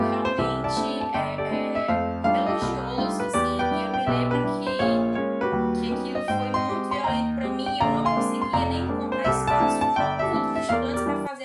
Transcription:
0.00 0.27 A3 medium
0.00 0.27 B3 medium
0.00 0.27 F4 medium
0.00 0.27 G4 medium
0.25 0.39 C5 loud
0.38 0.71 C2 medium
0.38 0.71 E3 medium
0.38 1.10 G4 medium
0.38 1.10 A4 medium
0.38 0.62 E5 medium
0.64 1.13 D5 medium
0.64 1.13 E5 medium
0.64 0.99 A5 medium
0.76 1.02 A3 soft
0.76 1.02 C4 soft
0.76 1.02 D4 soft
0.76 1.02 E4 medium
1.01 1.13 A5 medium
1.14 1.46 G1 medium
1.14 1.37 D5 medium
1.14 1.74 E5 medium
1.14 1.20 G5 medium
1.38 1.85 G4 soft
1.38 1.85 A4 soft
1.38 1.72 D5 medium
1.51 1.76 A3 soft
1.51 1.76 C4 soft
1.51 1.76 D4 soft
1.51 1.76 E4 soft
1.75 1.88 E5 medium
1.88 2.20 F2 medium
1.88 2.20 A3 medium
1.88 2.47 A4 medium
1.88 2.57 C5 medium
1.88 2.23 F5 medium
2.24 2.50 G3 medium
2.24 2.50 A3 soft
2.24 2.50 D4 soft
2.24 2.50 D#4 soft
2.24 2.50 F4 medium
2.24 2.46 F5 medium
2.46 3.17 G4 medium
2.46 3.17 A4 medium
2.46 3.22 D#5 medium
2.61 2.92 C2 medium
2.98 3.23 G3 medium
2.98 3.22 A3 soft
2.98 3.22 D4 soft
2.98 3.23 D#4 soft
2.98 3.23 F4 medium
3.20 3.33 B4 medium
3.34 3.65 E2 medium
3.34 4.03 G4 medium
3.34 3.59 B4 medium
3.34 3.58 D5 medium
3.59 4.08 B4 medium
3.59 4.28 D5 medium
3.59 3.92 G5 medium
3.71 3.95 G3 medium
3.71 3.95 D4 soft
3.71 3.96 E4 medium
3.94 4.06 G5 medium
4.06 4.38 B1 medium
4.06 4.38 B2 medium
4.06 4.30 G4 medium
4.06 4.29 B4 medium
4.06 4.31 E5 medium
4.31 4.42 D4 medium
4.31 4.77 G4 soft
4.31 4.64 B4 medium
4.44 4.68 G3 soft
4.44 4.68 D4 soft
4.44 4.68 E4 medium
4.67 4.78 C5 medium
4.79 5.11 A#1 medium
4.79 5.11 A#2 medium
4.79 5.51 F4 medium
4.79 5.51 G#4 medium
4.79 5.13 C#5 medium
5.15 5.42 G#3 soft
5.15 5.42 A#3 soft
5.15 5.42 C#4 medium
5.15 5.41 C#5 medium
5.41 6.14 F#4 medium
5.41 6.14 G4 medium
5.41 6.13 B4 medium
5.52 5.86 D#2 medium
5.52 5.86 G3 soft
5.90 6.17 G3 soft
5.90 6.18 B3 soft
5.90 6.18 C#4 soft
5.90 6.18 D#4 soft
6.15 6.28 D#5 medium
6.28 6.63 G#2 medium
6.28 7.02 C5 medium
6.28 6.54 D#5 medium
6.28 6.54 G5 medium
6.54 7.05 D#5 medium
6.54 7.05 G5 medium
6.54 6.90 C6 loud
6.68 6.95 G#3 soft
6.68 6.95 C4 soft
6.68 6.95 G4 medium
6.91 7.06 C6 medium
7.04 7.39 D#2 medium
7.04 7.76 D#5 medium
7.04 7.65 G5 medium
7.04 7.28 A#5 medium
7.44 7.69 G#3 soft
7.44 7.69 C4 soft
7.44 7.69 G4 soft
7.66 7.80 G5 medium
7.80 8.12 A#1 medium
7.80 8.12 D3 medium
7.80 8.49 D5 medium
7.80 8.04 F5 medium
7.80 8.05 A#5 medium
8.05 8.52 F5 medium
8.05 8.73 G#5 medium
8.05 8.40 C6 loud
8.16 8.41 G#3 medium
8.16 8.42 A#3 soft
8.16 8.42 C4 soft
8.16 8.42 D4 medium
8.42 8.54 C6 medium
8.53 8.84 F1 medium
8.53 8.84 F2 medium
8.53 9.21 D5 medium
8.53 9.22 F5 medium
8.53 8.75 A#5 medium
8.89 9.13 G#3 soft
8.89 9.14 A#3 soft
8.89 9.14 C4 soft
8.89 9.14 D4 medium
9.12 9.25 C5 medium
9.24 9.57 C2 medium
9.24 9.95 G4 medium
9.24 9.95 A4 medium
9.24 9.30 E5 loud
9.47 9.98 D5 medium
9.47 9.98 E5 medium
9.47 9.80 A5 loud
9.60 9.86 E3 medium
9.60 9.86 A3 medium
9.60 9.86 C4 medium
9.60 9.86 D4 medium
9.81 9.95 A5 loud
9.96 10.29 G1 medium
9.96 10.67 D5 medium
9.96 10.18 E5 medium
9.96 10.19 G5 medium
10.19 10.67 G4 medium
10.19 10.67 A4 medium
10.19 10.54 E5 medium
10.33 10.58 E3 medium
10.33 10.59 A3 soft
10.33 10.59 C4 soft
10.33 10.59 D4 medium
10.56 10.70 E5 medium
10.69 11.02 E2 medium
10.69 10.95 A#4 medium
10.69 10.92 D5 medium
10.69 10.74 F5 medium
10.94 11.27 G4 medium
10.94 11.27 A#4 medium
10.94 11.27 D5 medium
11.06 11.27 E3 soft
11.06 11.27 G3 soft
11.06 11.27 D4 medium

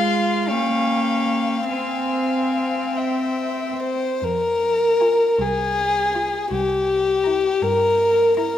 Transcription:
0.00 0.52 G#3 soft
0.00 0.50 F4 soft
0.00 0.44 F5 soft
0.00 0.50 C6 soft
0.48 1.72 A#3 soft
0.48 1.70 C#4 soft
0.48 1.68 F5 soft
0.48 1.69 G5 soft
1.70 3.76 C4 soft
1.70 3.98 C4 soft
1.70 2.99 F5 soft
1.70 2.98 G#5 soft
2.96 3.82 E5 soft
2.96 4.01 G5 soft
3.83 4.26 C5 soft
4.22 5.17 F2 soft
4.22 5.43 A#4 medium
5.00 5.29 F4 soft
5.00 5.29 G#5 soft
5.39 6.30 C2 soft
5.39 6.51 G#4 medium
6.12 6.41 F4 soft
6.12 6.40 G#5 soft
6.51 7.41 C2 soft
6.51 7.63 G4 medium
7.24 7.53 E4 soft
7.24 7.51 A#5 soft
7.62 8.53 G2 soft
7.62 8.36 A#4 medium
8.37 8.57 E4 soft
8.37 8.57 A#4 medium
8.37 8.57 A#5 soft

